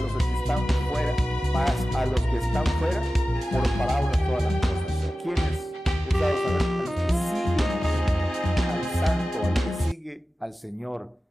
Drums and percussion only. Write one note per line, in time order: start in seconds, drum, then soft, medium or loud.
0.08 closed hi-hat soft
0.08 low conga medium
0.20 kick loud
0.20 closed hi-hat medium
0.20 muted conga soft
0.46 closed hi-hat medium
0.56 closed hi-hat soft
0.56 high conga medium
0.69 kick loud
0.69 snare loud
0.69 clap medium
0.69 muted conga soft
0.81 muted conga soft
0.94 closed hi-hat medium
0.94 low conga medium
1.06 closed hi-hat soft
1.18 kick loud
1.18 closed hi-hat medium
1.18 muted conga soft
1.31 muted conga soft
1.44 closed hi-hat medium
1.55 closed hi-hat soft
1.55 high conga medium
1.67 kick medium
1.67 snare loud
1.67 clap medium
1.67 muted conga soft
1.79 high conga medium
1.91 closed hi-hat medium
1.91 low conga medium
2.04 closed hi-hat soft
2.04 low conga medium
2.17 kick loud
2.17 closed hi-hat medium
2.43 closed hi-hat medium
2.53 closed hi-hat soft
2.53 high conga medium
2.66 kick loud
2.66 snare loud
2.66 clap medium
2.66 muted conga soft
2.78 closed hi-hat soft
2.78 muted conga soft
2.91 closed hi-hat medium
2.91 low conga medium
3.03 snare soft
3.03 closed hi-hat soft
3.15 kick loud
3.15 closed hi-hat medium
3.41 closed hi-hat medium
3.51 closed hi-hat soft
3.51 high conga medium
3.65 kick loud
3.65 snare loud
3.65 clap medium
3.75 muted conga soft
3.75 high conga medium
3.88 closed hi-hat medium
3.88 low conga medium
4.02 closed hi-hat soft
4.02 low conga medium
4.13 kick loud
4.13 closed hi-hat medium
4.26 muted conga soft
4.39 closed hi-hat medium
4.50 closed hi-hat soft
4.50 high conga medium
4.63 kick loud
4.63 snare medium
4.63 clap medium
4.75 closed hi-hat soft
4.88 open hi-hat medium
4.88 low conga medium
5.00 snare soft
5.00 closed hi-hat soft
5.37 kick loud
5.37 snare medium
5.37 crash medium
5.86 kick loud
5.86 snare loud
5.86 crash medium
6.10 kick loud
6.10 crash medium
6.10 muted conga soft
6.36 closed hi-hat medium
6.47 closed hi-hat soft
6.47 high conga medium
6.60 kick medium
6.60 snare loud
6.60 clap medium
6.60 muted conga soft
6.85 closed hi-hat medium
6.85 low conga medium
6.97 snare soft
6.97 closed hi-hat soft
7.09 kick loud
7.09 closed hi-hat medium
7.09 muted conga soft
7.21 closed hi-hat soft
7.21 muted conga soft
7.35 closed hi-hat medium
7.45 closed hi-hat soft
7.45 high conga medium
7.58 kick loud
7.58 snare loud
7.58 clap medium
7.58 muted conga soft
7.70 closed hi-hat soft
7.70 muted conga soft
7.70 high conga medium
7.82 open hi-hat medium
7.82 low conga medium
7.95 closed hi-hat soft
7.95 low conga medium
8.07 kick loud
8.07 closed hi-hat medium
8.07 muted conga soft
8.20 muted conga soft
8.34 closed hi-hat medium
8.44 closed hi-hat soft
8.44 high conga medium
8.57 kick loud
8.57 snare loud
8.57 clap medium
8.69 closed hi-hat soft
8.69 muted conga soft
8.83 closed hi-hat medium
8.83 low conga medium
8.94 closed hi-hat soft
9.06 kick loud
9.06 closed hi-hat medium
9.06 muted conga soft
9.19 closed hi-hat soft
9.19 muted conga soft
9.32 closed hi-hat medium
9.42 closed hi-hat soft
9.42 high conga medium
9.56 kick loud
9.56 snare loud
9.56 clap medium
9.67 high conga medium
9.79 open hi-hat medium
9.79 low conga medium